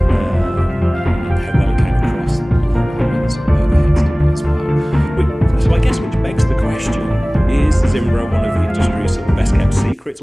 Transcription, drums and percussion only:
0.09 snare loud
0.09 clap loud
0.09 closed hi-hat medium
0.33 closed hi-hat medium
0.58 closed hi-hat medium
0.82 closed hi-hat medium
1.06 snare loud
1.06 clap loud
1.06 closed hi-hat medium
1.30 open hi-hat medium
1.54 kick loud
1.54 closed hi-hat medium
1.78 kick medium
1.78 closed hi-hat medium
2.03 snare loud
2.03 clap loud
2.03 closed hi-hat medium
2.27 closed hi-hat medium
2.51 kick loud
2.51 closed hi-hat medium
2.75 closed hi-hat medium
2.99 snare loud
2.99 clap loud
2.99 closed hi-hat medium
3.24 open hi-hat medium
3.48 kick loud
3.48 closed hi-hat medium
3.72 kick medium
3.72 closed hi-hat medium
3.96 snare loud
3.96 clap loud
3.96 closed hi-hat medium
4.20 closed hi-hat medium
4.45 closed hi-hat medium
4.69 closed hi-hat medium
4.93 snare loud
4.93 clap loud
4.93 closed hi-hat medium
5.17 open hi-hat medium
5.41 kick loud
5.41 closed hi-hat medium
5.66 kick medium
5.66 closed hi-hat medium
5.90 snare loud
5.90 clap loud
5.90 closed hi-hat medium
6.14 closed hi-hat medium
6.38 kick loud
6.38 closed hi-hat medium
6.63 closed hi-hat medium
6.86 snare loud
6.86 clap loud
6.86 closed hi-hat medium
7.11 open hi-hat medium
7.35 kick loud
7.35 closed hi-hat medium
7.59 kick medium
7.59 closed hi-hat medium
7.83 snare loud
7.83 clap loud
7.83 closed hi-hat medium
8.08 closed hi-hat medium
8.32 closed hi-hat medium
8.56 closed hi-hat medium
8.80 snare loud
8.80 clap loud
8.80 closed hi-hat medium
9.04 open hi-hat medium
9.29 kick loud
9.29 closed hi-hat medium
9.53 kick medium
9.53 closed hi-hat medium
9.77 snare loud
9.77 clap loud
9.77 closed hi-hat medium

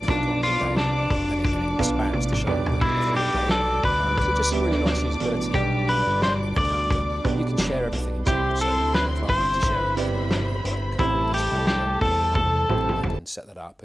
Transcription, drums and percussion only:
0.08 kick loud
0.08 hi-hat pedal medium
0.08 open hi-hat medium
0.42 hi-hat pedal medium
0.42 open hi-hat medium
0.76 snare loud
0.76 hi-hat pedal medium
0.76 open hi-hat medium
1.11 kick medium
1.11 hi-hat pedal medium
1.11 open hi-hat medium
1.45 kick medium
1.45 hi-hat pedal medium
1.45 open hi-hat loud
1.79 kick medium
1.79 hi-hat pedal medium
1.79 open hi-hat medium
2.13 high tom medium
2.32 mid tom medium
2.47 mid tom medium
2.66 floor tom medium
2.81 kick loud
2.81 crash medium
3.16 hi-hat pedal medium
3.16 open hi-hat medium
3.49 snare loud
3.49 hi-hat pedal medium
3.49 open hi-hat medium
3.84 kick medium
3.84 hi-hat pedal medium
3.84 open hi-hat medium
4.18 kick medium
4.18 hi-hat pedal medium
4.18 open hi-hat loud
4.52 hi-hat pedal medium
4.52 open hi-hat medium
4.71 snare soft
4.86 snare loud
4.86 hi-hat pedal medium
4.86 open hi-hat medium
5.20 hi-hat pedal medium
5.20 open hi-hat medium
5.54 kick loud
5.54 hi-hat pedal medium
5.54 open hi-hat medium
5.88 hi-hat pedal medium
5.88 open hi-hat medium
6.22 snare loud
6.22 hi-hat pedal medium
6.22 open hi-hat medium
6.56 kick medium
6.56 hi-hat pedal medium
6.56 open hi-hat medium
6.90 kick medium
6.90 hi-hat pedal medium
6.90 open hi-hat loud
7.24 kick medium
7.24 hi-hat pedal medium
7.24 open hi-hat medium
7.58 snare loud
7.58 hi-hat pedal medium
7.58 open hi-hat medium
7.92 hi-hat pedal medium
7.92 open hi-hat medium
8.26 kick loud
8.26 hi-hat pedal medium
8.26 open hi-hat medium
8.60 hi-hat pedal medium
8.60 open hi-hat medium
8.94 snare loud
8.94 hi-hat pedal medium
8.94 open hi-hat medium
9.29 kick medium
9.29 hi-hat pedal medium
9.29 open hi-hat medium
9.63 kick loud
9.63 hi-hat pedal medium
9.63 open hi-hat loud
9.97 hi-hat pedal medium
9.97 open hi-hat medium
10.31 snare loud
10.31 hi-hat pedal medium
10.31 open hi-hat medium
10.65 hi-hat pedal medium
10.65 open hi-hat medium
10.99 kick loud
10.99 hi-hat pedal medium
10.99 open hi-hat medium
11.33 hi-hat pedal medium
11.33 open hi-hat medium
11.67 snare loud
11.67 hi-hat pedal medium
11.67 open hi-hat medium
12.01 kick medium
12.01 hi-hat pedal medium
12.01 open hi-hat medium
12.35 kick medium
12.35 high tom medium
12.70 mid tom medium
12.89 mid tom medium
13.03 mid tom medium

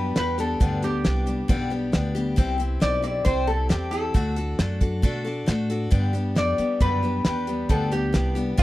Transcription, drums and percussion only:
0.16 snare loud
0.16 closed hi-hat medium
0.39 closed hi-hat medium
0.61 kick loud
0.61 closed hi-hat medium
0.83 closed hi-hat medium
1.05 snare loud
1.05 closed hi-hat medium
1.27 closed hi-hat medium
1.49 kick loud
1.49 closed hi-hat medium
1.93 snare loud
1.93 closed hi-hat medium
2.16 closed hi-hat medium
2.38 kick loud
2.38 closed hi-hat medium
2.60 closed hi-hat medium
2.82 snare loud
2.82 closed hi-hat medium
3.04 closed hi-hat medium
3.26 kick medium
3.26 closed hi-hat medium
3.70 snare loud
3.70 closed hi-hat medium
3.93 closed hi-hat medium
4.14 kick loud
4.14 closed hi-hat medium
4.36 closed hi-hat medium
4.59 snare loud
4.59 closed hi-hat medium
4.81 kick medium
4.81 closed hi-hat medium
5.03 kick medium
5.03 closed hi-hat medium
5.48 snare loud
5.48 closed hi-hat medium
5.70 closed hi-hat medium
5.92 kick loud
5.92 closed hi-hat medium
6.15 closed hi-hat medium
6.36 snare loud
6.36 closed hi-hat medium
6.58 closed hi-hat medium
6.80 kick loud
6.80 closed hi-hat medium
7.25 snare loud
7.25 closed hi-hat medium
7.47 closed hi-hat medium
7.69 kick loud
7.69 closed hi-hat medium
7.92 closed hi-hat medium
8.14 snare loud
8.14 closed hi-hat medium
8.36 closed hi-hat medium
8.58 kick loud
8.58 closed hi-hat medium

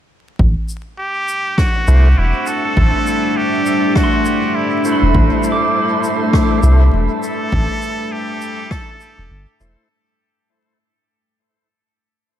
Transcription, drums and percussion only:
0.39 kick medium
0.69 shaker medium
1.28 shaker medium
1.58 kick medium
1.58 cross-stick medium
1.88 shaker medium
2.46 shaker medium
2.77 kick loud
3.07 shaker medium
3.66 shaker medium
3.95 kick loud
3.95 cross-stick medium
4.25 shaker medium
4.85 shaker medium
5.15 kick medium
5.43 shaker medium
6.04 shaker medium
6.33 kick loud
6.33 cross-stick medium
6.63 shaker medium
7.23 shaker medium
7.52 kick loud
7.82 shaker medium
8.41 shaker medium
8.71 kick loud
8.71 cross-stick loud
9.00 shaker medium
9.60 shaker medium

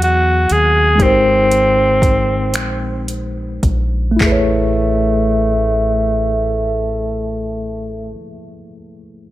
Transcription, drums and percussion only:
0.02 closed hi-hat soft
0.50 closed hi-hat soft
0.99 kick medium
0.99 closed hi-hat medium
1.51 closed hi-hat soft
2.02 kick medium
2.02 closed hi-hat soft
2.54 finger snap medium
2.54 closed hi-hat medium
3.08 closed hi-hat soft
3.63 kick medium
3.63 closed hi-hat soft
4.21 kick medium
4.21 clap medium
4.21 floor tom medium

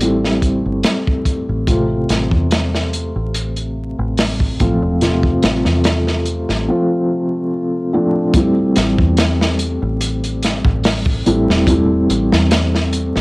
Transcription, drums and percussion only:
0.01 closed hi-hat medium
0.24 snare soft
0.42 kick medium
0.42 closed hi-hat medium
0.83 snare loud
0.83 closed hi-hat medium
1.07 kick medium
1.25 kick medium
1.25 closed hi-hat medium
1.67 kick loud
1.67 closed hi-hat medium
2.09 snare soft
2.09 closed hi-hat medium
2.32 kick medium
2.51 snare loud
2.51 closed hi-hat medium
2.75 snare soft
2.93 closed hi-hat medium
3.34 closed hi-hat medium
3.56 closed hi-hat soft
4.17 snare loud
4.17 open hi-hat medium
4.40 kick medium
4.60 kick medium
4.60 closed hi-hat medium
5.01 snare soft
5.01 closed hi-hat medium
5.23 kick medium
5.42 snare loud
5.42 closed hi-hat medium
5.65 snare soft
5.84 snare loud
5.84 closed hi-hat medium
6.07 snare soft
6.25 closed hi-hat medium
6.49 snare soft
8.34 kick loud
8.34 closed hi-hat medium
8.76 snare soft
8.76 closed hi-hat medium
8.98 kick loud
9.17 snare loud
9.17 closed hi-hat medium
9.41 snare medium
9.59 closed hi-hat medium
10.01 closed hi-hat medium
10.24 closed hi-hat soft
10.43 snare soft
10.43 closed hi-hat medium
10.65 kick medium
10.84 snare loud
10.84 open hi-hat medium
11.06 kick medium
11.26 closed hi-hat medium
11.50 snare soft
11.67 kick loud
11.67 closed hi-hat medium
12.10 closed hi-hat medium
12.32 snare medium
12.51 snare loud
12.51 closed hi-hat medium
12.75 snare soft
12.93 closed hi-hat medium
13.16 snare soft

